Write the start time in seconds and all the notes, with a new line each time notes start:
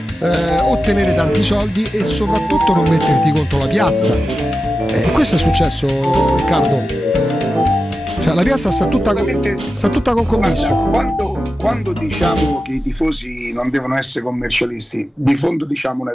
0.08 F2, ride
0.22 D3 F5
0.32 D2, snare, hi-hat pedal, ride
0.41 C2
0.48 A1 D#3 G5, kick, ride
0.57 A1 C3 D#5, ride
0.82 F1 D3 F5, hi-hat pedal, ride
0.99 C3 D#5, kick, crash
1.07 F#1
1.25 F#3 A3 C4 D#4 A4
1.32 G#1, snare, hi-hat pedal, ride
1.49 kick, ride
1.59 A1, ride
1.73 muted upright bass stroke, ride
1.84 B1, hi-hat pedal, ride
2.00 E3 A#3 C4 D4 A4, ride
2.10 C2, ride
2.25 E3 A5
2.35 D2, hi-hat pedal, ride
2.49 G3 A#5, ride
2.59 E2 E3 G5, ride
2.75 E3 A#3 C4 D4 A4
2.86 G2 E3 A5, hi-hat pedal, ride
3.00 E3 G5, snare, ride
3.10 A2
3.35 F2, hi-hat pedal, ride
3.51 snare, ride
3.60 G2 C#3 E5, ride
3.77 A2 C#5
3.86 A2, hi-hat pedal, high tom
4.00 A2 F3 A3 C4 D4 A4 D5, snare
4.13 D2, kick, crash
4.22 C2
4.27 A1 C3 E5, snare
4.37 C2 D3 F5, hi-hat pedal, ride
4.53 ride
4.63 A#1 D3 F5
4.78 A2 D5
4.89 A1, hi-hat pedal, ride
5.03 B2 F3 A3 B3 E4 G4 E5, muted upright bass stroke, kick, crash
5.13 G1
5.23 snare
5.28 D3 F5, snare
5.38 F1 E3, hi-hat pedal, ride
5.43 G5
5.54 ride
5.63 A1, ride
5.88 B1, hi-hat pedal, ride
6.03 F3 A5, ride
6.13 C2 E3 G3 A#3 C4 D4 A4 A#5, snare, ride
6.28 F3 A5, kick, ride
6.39 D2 E3 G5, hi-hat pedal, ride
6.54 D3 G3 A#3 C#4 E4 A4 F5, ride
6.64 A2 C#3 E5, ride
6.79 E2 G4
6.89 G2 A#2 A#4, hi-hat pedal, ride
7.02 A2 C#5
7.14 A#2 C3 E3 A#3 C4 D4 A4 D5, ride
7.30 D3 F5, ride
7.40 A2 C3 E5, hi-hat pedal, ride
7.53 E3 F3 A3 B3 E4 G4 G5
7.65 G2 D3 F5, ride
7.90 F2, hi-hat pedal, ride
8.07 snare, ride
8.16 E2 E3 B3 D4 G4, open hi-hat
8.41 E3 B3 D4 A4, closed hi-hat
8.57 D2, open hi-hat
8.66 B1 E4 G5, open hi-hat
8.82 E3 B3 D4 G4 E5
8.91 G3 B4, closed hi-hat
9.06 E3 G4
9.18 C#2 C#3 F4, open hi-hat
9.33 F3 B3 C#4 G#4
9.43 closed hi-hat
9.57 muted upright bass stroke, snare, open hi-hat
9.67 G#1, open hi-hat
9.84 F3 B3 C#4 G4
9.93 closed hi-hat
10.08 F1
10.17 E1, open hi-hat
10.33 A#3 D5
10.43 B3 E5, snare, closed hi-hat
10.57 D4 F5, kick, open hi-hat
10.68 G1 E4 G5, open hi-hat
10.85 E3 B3 D4 G4
10.94 closed hi-hat
11.09 D2
11.19 C#2, open hi-hat
11.35 F3 B3 C#4 G#4
11.45 closed hi-hat
11.60 F3 B3 C#4 G#4, open hi-hat
11.70 G#1, mid tom
11.85 mid tom
11.96 mid tom
12.10 G2, snare
12.21 C2 E3 A#3 D4 A4 G5, kick, snare
12.35 C2 E3 A#3 D4 A4 G5, kick, snare, crash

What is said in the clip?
eh, ottenere tanti soldi e soprattutto non metterti contro la piazza. E questo è successo Riccardo. Cioè, la piazza sta tutta, sta tutta con commisso. Guarda, quando, quando diciamo che i tifosi non devono essere commercialisti, di fondo diciamo una